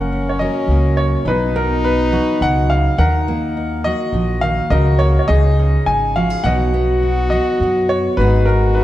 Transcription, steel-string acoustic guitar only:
0.00 1.26 F#2 medium
0.00 0.69 A#3 medium
0.00 0.11 C#4 medium
0.12 1.27 C#4 soft
0.41 2.12 F#3 medium
0.41 1.23 A#4 medium
0.71 1.23 A#3 medium
1.26 2.40 B2 medium
1.26 1.85 D#4 medium
1.56 2.95 B3 medium
1.85 2.96 D#4 medium
2.12 2.95 F#3 medium
2.12 3.85 F#4 medium
2.41 2.70 B2 medium
2.70 2.98 C#3 medium
2.98 4.41 D#3 medium
2.98 3.56 D#4 medium
3.28 4.68 A#3 medium
3.57 4.68 D#4 medium
3.86 4.13 F#3 medium
3.86 6.15 F#4 medium
4.14 4.42 F3 medium
4.43 4.71 D#3 medium
4.72 5.25 C#3 medium
4.72 5.29 C#4 medium
5.00 5.25 A#3 medium
5.29 6.15 C#3 medium
5.29 5.87 D#4 soft
5.59 6.42 C#4 medium
5.87 6.45 D#4 medium
6.16 6.41 F3 medium
6.16 6.30 F#4 medium
6.30 6.44 G#4 soft
6.44 8.18 B2 medium
6.44 7.31 F#3 medium
6.44 6.73 B3 medium
6.44 7.03 D#4 medium
6.44 7.31 F#4 medium
6.74 7.61 B3 medium
7.03 8.21 D#4 medium
7.32 8.15 F#3 medium
7.32 8.18 F#4 medium
7.63 8.16 B3 medium
8.19 8.84 G#2 medium
8.19 8.84 G#3 medium
8.19 8.47 B3 medium
8.19 8.77 D#4 medium
8.19 8.84 G#4 medium
8.49 8.84 B3 medium
8.78 8.84 D#4 medium

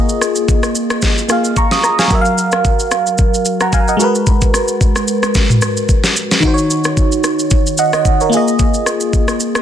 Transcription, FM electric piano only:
0.00 1.25 A#3 medium
0.00 1.26 F4 medium
0.00 1.27 G#4 medium
0.00 1.28 D#5 medium
1.28 2.10 A#3 medium
1.28 2.11 F4 medium
1.28 2.11 G#4 medium
1.28 1.58 F5 medium
1.57 1.71 A#5 medium
1.57 1.71 C#6 medium
1.72 1.83 D#6 medium
1.84 1.98 A#5 medium
1.99 2.20 F5 medium
1.99 2.24 G#5 medium
2.08 3.95 F#3 medium
2.08 3.96 F#4 medium
2.12 3.97 A#4 medium
2.12 2.20 E5 medium
2.21 3.22 F5 medium
3.61 3.73 F#5 medium
3.61 3.73 A#5 medium
3.73 3.88 F5 medium
3.73 3.87 G#5 medium
3.88 4.14 D#5 medium
3.88 4.14 F#5 medium
3.97 6.11 G#3 medium
3.97 6.12 F#4 medium
4.02 6.13 A#4 medium
4.02 6.14 B4 medium
6.40 8.27 D#3 medium
6.40 8.28 D#4 medium
6.45 8.30 F#4 medium
6.45 6.52 C5 medium
6.54 7.81 C#5 medium
7.79 7.93 D#5 medium
7.79 7.93 F#5 medium
7.94 8.19 D#5 medium
8.21 8.47 A#4 medium
8.21 8.46 C#5 medium
8.29 9.61 A#3 medium
8.29 9.61 F4 medium
8.34 9.61 G#4 medium
8.34 9.61 D#5 medium

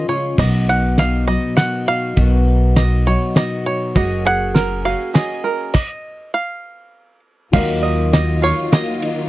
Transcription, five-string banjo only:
0.09 0.39 C#5 medium
0.39 0.69 D#5 medium
0.69 0.99 F#5 medium
0.99 1.26 F5 medium
1.28 1.55 D#5 medium
1.57 1.85 F#5 medium
1.88 2.73 F5 medium
2.76 3.07 D#5 medium
3.07 3.37 C#5 medium
3.37 3.64 D#5 medium
3.66 3.97 C#5 medium
3.96 4.24 D#5 medium
4.27 4.85 F#5 medium
4.85 5.14 F5 medium
5.15 5.71 D#5 medium
5.74 6.34 D#5 medium
6.34 7.19 F5 medium
8.14 8.41 D#5 medium
8.44 8.74 C#5 medium
8.73 9.29 D#5 medium

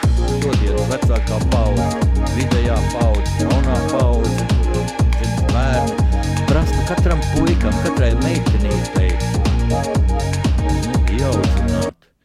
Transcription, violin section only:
0.03 1.75 D4 medium
0.03 3.96 A#4 medium
0.03 11.89 G#5 medium
1.77 3.98 D#4 medium
4.00 5.72 D4 medium
4.00 11.89 A#4 medium
5.74 7.94 D#4 medium
7.97 9.69 D4 medium
9.71 11.89 D#4 medium

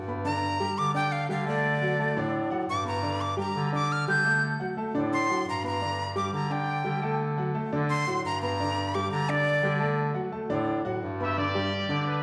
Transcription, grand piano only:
0.08 0.22 B3 medium
0.08 0.23 B4 medium
0.08 0.23 B5 medium
0.25 0.54 D3 medium
0.25 0.54 D4 medium
0.25 0.54 D5 medium
0.60 0.89 G3 medium
0.60 0.89 G4 medium
0.60 0.89 G5 medium
0.94 1.23 D4 medium
0.94 1.23 D5 medium
0.94 1.24 D6 medium
1.29 1.44 G3 medium
1.29 1.44 G4 medium
1.29 1.44 G5 medium
1.46 1.75 A3 medium
1.46 1.75 A4 medium
1.46 1.76 A5 medium
1.82 1.96 F#3 medium
1.82 1.96 F#4 medium
1.82 1.97 F#5 medium
1.99 2.14 A3 medium
1.99 2.14 A4 medium
1.99 2.14 A5 medium
2.16 2.45 D3 loud
2.16 2.45 D4 loud
2.16 2.46 D5 medium
2.50 2.80 F#3 medium
2.50 2.80 F#4 medium
2.50 2.80 F#5 medium
2.85 3.00 B3 medium
2.85 3.00 B4 medium
2.85 3.00 B5 medium
3.03 3.32 D3 medium
3.03 3.32 D4 medium
3.03 3.32 D5 medium
3.37 3.66 G3 medium
3.37 3.66 G4 medium
3.37 3.67 G5 medium
3.72 4.02 D4 medium
3.72 4.01 D5 medium
3.72 4.02 D6 medium
4.08 4.22 G3 medium
4.08 4.22 G4 medium
4.08 4.23 G5 medium
4.25 4.54 A3 medium
4.25 4.54 A4 medium
4.25 4.54 A5 medium
4.59 4.74 F#3 medium
4.59 4.74 F#4 medium
4.59 4.74 F#5 medium
4.77 4.92 A3 medium
4.77 4.92 A4 medium
4.77 4.92 A5 medium
4.94 5.23 D3 medium
4.94 5.23 D4 medium
4.94 5.23 D5 loud
5.30 5.58 F#3 medium
5.30 5.58 F#4 medium
5.30 5.59 F#5 medium
5.63 5.78 B3 medium
5.63 5.78 B4 medium
5.63 5.79 B5 medium
5.81 6.10 D3 medium
5.81 6.10 D4 medium
5.81 6.10 D5 medium
6.16 6.45 G3 medium
6.16 6.44 G4 medium
6.16 6.45 G5 medium
6.50 6.79 D4 medium
6.50 6.79 D5 medium
6.50 6.79 D6 medium
6.84 6.99 G3 medium
6.84 7.00 G4 medium
6.84 7.00 G5 medium
7.02 7.31 A3 medium
7.02 7.31 A4 medium
7.02 7.31 A5 medium
7.37 7.52 F#3 medium
7.37 7.52 F#4 medium
7.37 7.52 F#5 medium
7.55 7.69 A3 medium
7.55 7.69 A4 medium
7.55 7.69 A5 medium
7.73 8.01 D3 medium
7.73 8.01 D4 loud
7.73 8.01 D5 medium
8.07 8.36 F#3 medium
8.07 8.36 F#4 medium
8.07 8.36 F#5 medium
8.42 8.57 B3 medium
8.42 8.57 B4 medium
8.42 8.57 B5 medium
8.60 8.88 D3 medium
8.60 8.88 D4 medium
8.60 8.89 D5 medium
8.95 9.23 G3 medium
8.95 9.23 G4 medium
8.95 9.23 G5 medium
9.29 9.57 D4 medium
9.29 9.57 D5 medium
9.29 9.58 D6 medium
9.63 9.77 G3 medium
9.63 9.77 G4 medium
9.63 9.78 G5 medium
9.80 10.09 A3 medium
9.80 10.09 A4 medium
9.80 10.09 A5 medium
10.14 10.29 F#3 medium
10.14 10.29 F#4 medium
10.14 10.29 F#5 medium
10.32 10.47 A3 medium
10.32 10.47 A4 medium
10.32 10.47 A5 medium
10.49 10.78 D3 loud
10.49 10.79 D4 loud
10.49 10.79 D5 loud
10.85 11.13 F#3 medium
10.85 11.14 F#4 loud
10.85 11.14 F#5 medium
11.20 11.34 B3 medium
11.20 11.34 B4 medium
11.20 11.34 B5 medium
11.38 11.52 D3 medium
11.38 11.52 D4 medium
11.38 11.52 D5 medium
11.55 11.83 G3 medium
11.55 11.83 G4 medium
11.55 11.84 G5 medium
11.89 12.18 D4 medium
11.89 12.18 D5 medium
11.89 12.18 D6 medium

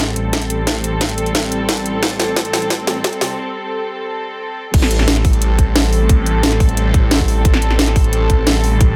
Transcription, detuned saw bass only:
0.00 0.15 A1 loud
0.16 1.50 A1 loud
1.52 2.01 A1 loud
2.03 2.86 A1 loud
2.87 3.03 A1 loud
3.21 3.37 C2 loud
4.74 5.57 A1 medium
5.59 6.93 A1 loud
6.94 7.44 A1 loud
7.45 8.28 A1 loud
8.30 8.96 A1 loud

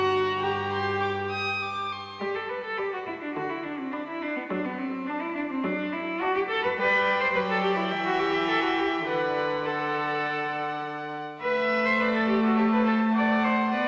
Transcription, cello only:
0.00 2.00 G2 medium
2.19 2.36 G4 medium
2.35 2.51 A4 soft
2.49 2.64 B4 soft
2.64 2.79 A4 medium
2.77 2.93 G4 medium
2.93 2.99 F#4 medium
3.06 3.12 E4 medium
3.21 3.35 D4 medium
3.35 3.51 F#4 medium
3.49 3.64 E4 medium
3.63 3.79 D4 soft
3.78 3.93 C4 medium
3.92 4.06 D4 medium
4.07 4.23 E4 medium
4.22 4.37 D4 medium
4.36 4.49 B3 medium
4.49 4.66 D4 medium
4.65 4.79 B3 medium
4.78 5.08 C4 medium
5.06 5.22 D4 medium
5.21 5.34 E4 medium
5.35 5.41 D4 medium
5.50 5.65 C4 medium
5.63 5.93 D4 medium
5.92 6.22 E4 medium
6.20 6.35 F#4 medium
6.35 6.41 G4 medium
6.48 6.62 A4 medium
6.63 6.69 B4 medium
6.78 7.20 B4 medium
7.20 7.26 C5 medium
7.35 7.41 B4 medium
7.50 7.62 A4 medium
7.62 7.75 G4 medium
7.76 7.84 E4 medium
8.05 8.21 F#4 medium
8.19 8.47 G4 medium
8.48 8.63 A4 medium
8.63 8.77 F#4 medium
8.78 8.86 G4 medium
9.07 9.67 B4 medium
9.66 10.84 A4 medium
11.42 11.87 B4 medium
11.85 12.01 C5 medium
12.00 12.14 B4 medium
12.14 12.28 A4 medium
12.28 12.43 G4 medium
12.43 12.57 F#4 medium
12.58 12.63 G4 medium
12.73 12.85 B4 medium
12.85 12.93 A4 medium
13.15 13.45 D5 medium
13.44 13.72 C5 medium
13.72 13.88 D5 medium

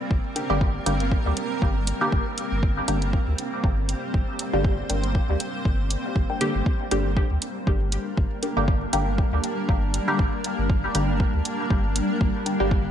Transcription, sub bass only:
0.11 0.19 G1 medium
0.50 0.80 G1 loud
0.86 1.17 G1 loud
1.26 1.33 D2 loud
1.62 1.93 G1 loud
2.12 2.21 G1 medium
2.52 2.81 G1 loud
2.88 3.19 G1 loud
3.27 3.34 D2 loud
3.64 3.95 G1 loud
4.14 4.23 G1 medium
4.53 4.83 G1 loud
4.90 5.21 G1 loud
5.29 5.36 D2 loud
5.65 5.96 G1 loud
6.16 6.25 G1 medium
6.55 6.62 G1 medium
6.92 7.22 G1 loud
7.31 7.38 D2 loud
7.67 7.98 G1 loud
8.17 8.26 G1 medium
8.57 8.86 G1 loud
8.93 9.24 G1 loud
9.32 9.39 D2 loud
9.69 10.00 G1 loud
10.19 10.28 G1 medium
10.58 10.88 G1 loud
10.95 11.26 G1 loud
11.34 11.41 D2 loud
11.70 12.01 G1 loud
12.21 12.30 G1 medium
12.60 12.90 G1 loud

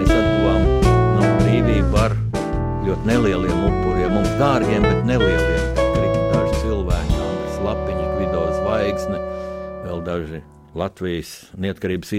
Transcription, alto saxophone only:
0.09 0.67 E4 medium
0.65 0.83 G4 medium
0.85 1.19 F#4 medium
1.23 1.93 E4 medium
3.14 3.53 D4 medium
3.52 3.71 E4 medium
3.69 4.09 F#4 medium
4.08 4.67 E4 medium
4.65 4.83 G#4 medium
4.84 5.00 A4 medium
5.20 5.73 B4 loud
5.78 6.87 C#5 medium
7.12 10.16 D5 medium

